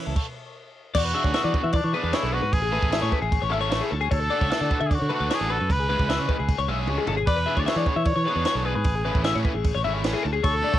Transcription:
Already playing: clean electric guitar E3 C#4
0.07 fingered electric bass C#2, clean electric guitar A4
0.16 kick, crash
0.95 fingered electric bass E2, trumpet F#4, clean electric guitar D5, kick, crash
1.05 clean electric guitar B4
1.14 overdriven electric guitar E3 B3 D4 G#4, clean electric guitar E5
1.24 fingered electric bass D2, clean electric guitar C#5, kick
1.33 overdriven electric guitar E3 B3 D4 G#4, clean electric guitar E5, snare, crash
1.44 fingered electric bass E3, clean electric guitar D5
1.54 clean electric guitar B4, kick
1.64 fingered electric bass E3, clean electric guitar E5
1.73 trumpet D4, clean electric guitar D5, kick, crash
1.84 fingered electric bass E3, clean electric guitar C#5
1.94 overdriven electric guitar E3 B3 D4 G#4, trumpet D4, clean electric guitar B4
2.04 fingered electric bass E2, clean electric guitar B4
2.13 overdriven electric guitar E3 B3 D4 G#4, trumpet E4, clean electric guitar C#5, snare, crash
2.23 fingered electric bass B1, clean electric guitar A4
2.33 trumpet F#4, clean electric guitar B4
2.42 fingered electric bass G#2, clean electric guitar B4
2.53 fingered electric bass A1, trumpet G#4, kick, crash
2.62 clean electric guitar G#4
2.72 overdriven electric guitar A3 C#4 E4 A4, clean electric guitar B4
2.83 fingered electric bass A1, kick
2.91 overdriven electric guitar A3 C#4 E4 A4, clean electric guitar E5, snare, crash
3.02 fingered electric bass A2, clean electric guitar C#5
3.12 clean electric guitar B4, kick
3.22 fingered electric bass A1, clean electric guitar G#4
3.32 kick, crash
3.42 fingered electric bass A1, clean electric guitar C#5
3.50 fingered electric bass G#1, overdriven electric guitar A3 C#4 E4 A4, clean electric guitar E5
3.61 clean electric guitar C#5
3.70 fingered electric bass A1, overdriven electric guitar A3 C#4 E4 A4, snare, crash
3.81 clean electric guitar G#4
3.91 fingered electric bass D2, clean electric guitar A4
4.01 clean electric guitar G#4
4.11 fingered electric bass D2, trumpet A4, clean electric guitar C#5, kick, crash
4.20 clean electric guitar A4
4.30 overdriven electric guitar A3 D4 F#4 A4, clean electric guitar D5
4.41 fingered electric bass C#2, clean electric guitar C#5, kick
4.50 overdriven electric guitar A3 D4 F#4 A4, clean electric guitar E5, snare, crash
4.61 fingered electric bass D3, clean electric guitar D5
4.70 clean electric guitar B4, kick
4.80 fingered electric bass D3, clean electric guitar E5
4.86 trumpet G#4, clean electric guitar D5
4.91 trumpet F#4, kick, crash
5.00 fingered electric bass D3, clean electric guitar C#5
5.09 overdriven electric guitar A3 D4 F#4 A4, clean electric guitar B4
5.14 trumpet F#4
5.20 fingered electric bass D2, clean electric guitar B4
5.30 overdriven electric guitar A3 D4 F#4 A4, clean electric guitar C#5, snare, crash
5.34 trumpet G#4
5.40 fingered electric bass A1, clean electric guitar A4
5.50 trumpet A4, clean electric guitar B4
5.60 fingered electric bass F#2, clean electric guitar B4
5.70 fingered electric bass C#2, trumpet B4, kick, crash
5.80 clean electric guitar G#4
5.89 overdriven electric guitar E3 G#3 C#4 G#4, clean electric guitar B4
5.99 fingered electric bass C#2, kick
6.09 overdriven electric guitar E3 G#3 C#4 G#4, clean electric guitar E5, snare, crash
6.19 fingered electric bass C#3, clean electric guitar C#5
6.29 clean electric guitar B4, kick
6.39 fingered electric bass C#2, clean electric guitar G#4
6.49 kick, crash
6.59 fingered electric bass C#2, clean electric guitar C#5
6.68 fingered electric bass B1, overdriven electric guitar E3 G#3 C#4 G#4, clean electric guitar E5
6.79 clean electric guitar C#5
6.87 fingered electric bass C#2, overdriven electric guitar E3 G#3 C#4 G#4, high tom
6.98 clean electric guitar G#4
7.07 fingered electric bass G#1, clean electric guitar A4, floor tom
7.17 clean electric guitar G#4
7.27 fingered electric bass E2, trumpet B4, clean electric guitar D5, kick, crash
7.36 clean electric guitar B4
7.46 overdriven electric guitar E3 B3 D4 G#4, clean electric guitar E5
7.57 fingered electric bass D2, clean electric guitar C#5, trumpet D5, kick
7.66 overdriven electric guitar E3 B3 D4 G#4, trumpet C#5, clean electric guitar E5, snare, crash
7.76 fingered electric bass E3, clean electric guitar D5
7.86 clean electric guitar B4, kick
7.96 fingered electric bass E3, clean electric guitar E5
8.05 trumpet C#5, clean electric guitar D5, kick, crash
8.16 fingered electric bass E3, clean electric guitar C#5
8.25 overdriven electric guitar E3 B3 D4 G#4, clean electric guitar B4
8.35 fingered electric bass E2, clean electric guitar B4
8.45 overdriven electric guitar E3 B3 D4 G#4, clean electric guitar C#5, snare, crash
8.55 fingered electric bass B1, clean electric guitar A4
8.65 trumpet G#4, clean electric guitar B4
8.75 fingered electric bass G#2, clean electric guitar B4
8.84 fingered electric bass A1, kick, crash
8.95 clean electric guitar G#4
9.05 overdriven electric guitar E3 A3 C#4 E4, clean electric guitar B4
9.15 fingered electric bass A1, kick
9.24 overdriven electric guitar E3 A3 C#4 E4, clean electric guitar E5, snare, crash
9.35 fingered electric bass A2, clean electric guitar C#5
9.45 clean electric guitar B4, kick
9.55 fingered electric bass A1, clean electric guitar G#4
9.64 kick, crash
9.75 fingered electric bass A1, clean electric guitar C#5
9.84 fingered electric bass G#1, overdriven electric guitar E3 A3 C#4 E4, clean electric guitar E5
9.94 clean electric guitar C#5
10.04 fingered electric bass A1, overdriven electric guitar E3 A3 C#4 E4, snare, crash
10.13 clean electric guitar G#4
10.23 fingered electric bass D2, clean electric guitar A4
10.33 clean electric guitar G#4
10.44 fingered electric bass D2, trumpet A4, clean electric guitar C#5, kick, crash
10.54 clean electric guitar A4
10.63 overdriven electric guitar D3 F#3 A3 D4, clean electric guitar D5
10.73 fingered electric bass C#2, clean electric guitar C#5, kick

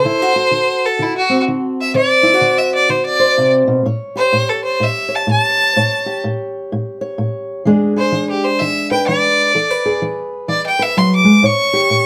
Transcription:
Already playing: steel-string acoustic guitar A4, fiddle C5
0.05 steel-string acoustic guitar D3 E4
0.22 steel-string acoustic guitar F#4
0.36 steel-string acoustic guitar F#4
0.51 steel-string acoustic guitar D3
0.86 fiddle A4
0.99 steel-string acoustic guitar D3, fiddle E4
1.17 fiddle F#4
1.29 steel-string acoustic guitar C4
1.48 steel-string acoustic guitar D3
1.81 fiddle E5
1.94 steel-string acoustic guitar D3 C5, fiddle D5
2.23 steel-string acoustic guitar E4
2.34 steel-string acoustic guitar F#4
2.41 steel-string acoustic guitar D3
2.59 fiddle E5
2.75 fiddle D5
2.89 steel-string acoustic guitar D3, fiddle C5
3.06 fiddle D5
3.20 steel-string acoustic guitar C5
3.38 steel-string acoustic guitar C3
3.67 steel-string acoustic guitar B2
3.85 steel-string acoustic guitar A2 C#5
4.16 steel-string acoustic guitar G4, fiddle C5
4.33 steel-string acoustic guitar A2
4.49 fiddle A4
4.64 fiddle C5
4.80 steel-string acoustic guitar A2, fiddle E5
5.09 steel-string acoustic guitar C#5
5.15 fiddle A5
5.27 steel-string acoustic guitar A2, fiddle A5
5.76 steel-string acoustic guitar A2 C#5
6.06 steel-string acoustic guitar G4
6.24 steel-string acoustic guitar A2
6.72 steel-string acoustic guitar A2
7.01 steel-string acoustic guitar C#5
7.18 steel-string acoustic guitar A2
7.65 steel-string acoustic guitar E3 G#3 D4 G#4
7.96 steel-string acoustic guitar G#4, fiddle C5
8.12 steel-string acoustic guitar E3
8.30 fiddle G4
8.44 fiddle C5
8.59 steel-string acoustic guitar E3, fiddle E5
8.91 steel-string acoustic guitar B4, fiddle G5
9.07 steel-string acoustic guitar E3, fiddle D5
9.55 steel-string acoustic guitar E3 A4
9.71 steel-string acoustic guitar B4
9.86 steel-string acoustic guitar G#4
10.02 steel-string acoustic guitar E3
10.48 steel-string acoustic guitar E3, fiddle D5
10.66 fiddle G5
10.79 steel-string acoustic guitar B4, fiddle E5
10.97 steel-string acoustic guitar F#3, fiddle C6
11.16 fiddle D6
11.24 steel-string acoustic guitar G#3
11.43 steel-string acoustic guitar A2 C#5, fiddle C#6
11.73 steel-string acoustic guitar G4
11.90 steel-string acoustic guitar A2

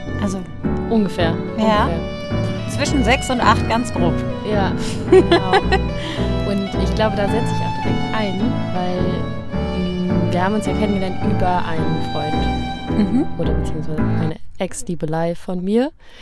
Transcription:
Already playing: bandoneon D5, violin F#5
0.06 grand piano F#1 F#2 D3 F#3 B3 F#4, double bass F#1
0.63 double bass D2, grand piano D2 D3 F#3 A3 F#4, violin A4
1.19 double bass A1, grand piano A1 A2 D3 F#3 A3 F#4
1.47 violin C#5
1.70 violin E5
1.74 double bass D2, grand piano D2 D3 F#3 A3 F#4, violin D5
2.30 grand piano A1 A2 D3 F#3 A3 F#4, double bass A1
2.58 double bass A1, violin E5
2.67 grand piano G#1
2.73 grand piano A1
2.80 grand piano A#1
2.85 double bass B1, grand piano B1 B2 D#3 A3 B3 F#4, violin F#5
3.39 double bass F#1, grand piano F#1 F#2 D#3 A3 B3 F#4, violin D#5
3.95 double bass B1, grand piano B1 B2 D#3 A3 B3 F#4, violin C#5
4.31 violin B4
4.50 double bass F#1, grand piano F#1 F#2 D#3 A3 B3 F#4, violin A4
4.79 double bass A1
4.87 grand piano G#1
4.94 grand piano A1
5.00 grand piano A#1
5.06 double bass B1, grand piano B1 B2 E3 G3 B3 G4, violin B4
5.62 double bass B1, grand piano B1 B2 E3 G3 B3 G4
5.89 violin D5
6.16 grand piano B1 B2 E3 G3 B3 G4, double bass B1, violin E5
6.66 violin F#5
6.73 double bass B1, grand piano B1 B2 E3 G3 B3 G4, violin E5
6.84 violin D5
6.92 violin E5
6.99 double bass G1, violin G5
7.08 grand piano F#1
7.15 grand piano G1
7.22 grand piano G#1
7.27 grand piano A1 A2 E3 A3 C#4 A4, double bass A1, violin A5
7.82 grand piano E1 E2 E3 A3 C#4 A4, double bass E1, violin F#5
8.39 grand piano A1 A2 E3 A3 C#4 A4, double bass A1, violin E5
8.75 violin D5
8.96 grand piano E1 E2 E3 A3 C#4 A4, double bass E1, violin C#5
9.51 grand piano D2 D3 F#3 A3 D4 A4, double bass D2, violin D5
10.07 grand piano A1 A2 F#3 A3 D4 A4, double bass A1, violin D5
10.64 grand piano D2 D3 F#3 A3 D4 A4, double bass D2, violin F#5
11.07 violin G5
11.21 grand piano A1 A2 F#3 A3 D4 A4, double bass A1
11.48 violin A5
11.77 grand piano E2 E3 B3 D4 G4, double bass E2, violin G5
12.32 grand piano B1 B2 E3 B3 D4 G4, double bass B1
12.87 grand piano E2 E3 B3 D4 G4, double bass E2
13.43 double bass B1, grand piano B1 B2 E3 B3 D4 G4
13.98 grand piano A1 A2 E3 A3 C#4 G4, double bass A1, violin G4

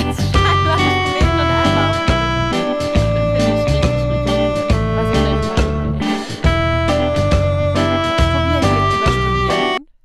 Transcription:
Already playing: fingered electric bass E1
0.18 fingered electric bass G1, tonewheel organ E2 B2, clean electric guitar G2, closed hi-hat
0.34 fingered electric bass F#1, clean electric guitar F#2, tenor saxophone G4, kick, cross-stick, closed hi-hat
0.61 tonewheel organ E2 B2
0.77 tonewheel organ E3 G3 D4, clean electric guitar B3 D4 G4, tenor saxophone F#4, closed hi-hat
1.05 tonewheel organ E2 B2, closed hi-hat
1.21 fingered electric bass E1, clean electric guitar E2, tenor saxophone E4, kick, closed hi-hat
1.49 tonewheel organ E2 B2
1.64 fingered electric bass G1, clean electric guitar G2 B3 D4 G4, tonewheel organ E3 G3 D4, closed hi-hat
1.93 tonewheel organ E2 B2, closed hi-hat
2.08 fingered electric bass B1, clean electric guitar B2, tenor saxophone E4, kick, cross-stick, closed hi-hat
2.36 tonewheel organ E2 B2
2.51 tonewheel organ E3 G3 D4, clean electric guitar B3 D4 G4, tenor saxophone D4, closed hi-hat
2.80 tonewheel organ E2 B2, closed hi-hat
2.95 fingered electric bass A1, clean electric guitar A2, kick, closed hi-hat
3.23 tonewheel organ A2 E3
3.38 tonewheel organ G3 A3 D4, clean electric guitar A3 D4 G4, closed hi-hat
3.67 fingered electric bass C#2, tonewheel organ A2 E3, clean electric guitar C#3, closed hi-hat
3.83 fingered electric bass B1, clean electric guitar B2, kick, cross-stick, closed hi-hat
4.10 tonewheel organ A2 E3
4.25 tonewheel organ G3 A3 D4, clean electric guitar A3 D4 G4, tenor saxophone D4, closed hi-hat
4.54 tonewheel organ A2 E3, closed hi-hat
4.70 fingered electric bass A1, clean electric guitar A2, tenor saxophone A3, kick, closed hi-hat
4.98 tonewheel organ A2 E3
5.13 fingered electric bass C#2, clean electric guitar C#3 A3 D4 G4, tonewheel organ G3 A3 D4, closed hi-hat
5.41 tonewheel organ A2 E3, closed hi-hat
5.57 fingered electric bass D2, clean electric guitar D3, kick, cross-stick, closed hi-hat
5.85 tonewheel organ A2 E3
6.00 tonewheel organ G3 A3 D4, clean electric guitar A3 D4 G4, open hi-hat
6.28 tonewheel organ A2 E3, muted clean electric guitar stroke, closed hi-hat
6.44 fingered electric bass E1, clean electric guitar E2, tenor saxophone E4, kick, closed hi-hat
6.72 tonewheel organ E2 B2
6.88 tonewheel organ E3 G3 D4, clean electric guitar B3 D4 G4, tenor saxophone D4, upright piano E4 G4 D5, closed hi-hat
7.16 fingered electric bass G1, tonewheel organ E2 B2, clean electric guitar G2, closed hi-hat
7.31 fingered electric bass F#1, clean electric guitar F#2, kick, cross-stick, closed hi-hat
7.59 tonewheel organ E2 B2
7.74 tonewheel organ E3 G3 D4, clean electric guitar B3 D4 G4, upright piano E4 G4 D5, tenor saxophone E4, closed hi-hat
8.04 tonewheel organ E2 B2, closed hi-hat
8.18 fingered electric bass E1, clean electric guitar E2, kick, closed hi-hat
8.46 tonewheel organ E2 B2
8.62 fingered electric bass G1, clean electric guitar G2 B3 D4 G4, tonewheel organ E3 G3 D4, upright piano E4 G4 D5, tenor saxophone G4, closed hi-hat
8.90 tonewheel organ E2 B2, closed hi-hat
9.06 fingered electric bass B1, clean electric guitar B2, kick, cross-stick, closed hi-hat
9.35 tonewheel organ E2 B2
9.48 tonewheel organ E3 G3 D4, clean electric guitar B3 D4 G4, upright piano E4 G4 D5, tenor saxophone F#4, closed hi-hat

